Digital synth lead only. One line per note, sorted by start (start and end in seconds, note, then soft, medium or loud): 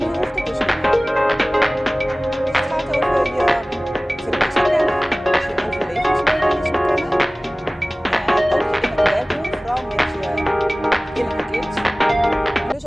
0.93 1.11 A#4 medium
1.54 1.60 G#4 medium
1.63 1.72 G#4 medium
4.65 4.84 D#5 medium
5.26 5.32 C#5 medium
5.35 5.44 C#5 medium
5.96 6.11 F#5 medium
6.28 6.66 D#5 medium
8.37 8.56 D#5 medium
8.98 9.04 D#5 medium
9.07 9.16 D#5 medium
12.09 12.28 F5 loud